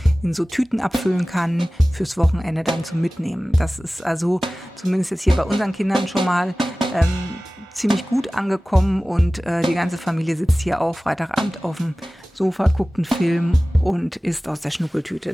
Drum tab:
CC |----------------|----------------|x---------------|----------------|
HH |x-x-x-x-x-x-x-x-|x-x-x-x---------|--x-x-x-x-x-x-x-|x-x-x-x-x-x-x-x-|
SD |----o--o----o---|----o---oo-oo-oo|----o-------o---|----o--o----o---|
BD |o-------o-o-----|o-------o-------|o-------o-o-----|o---------o---oo|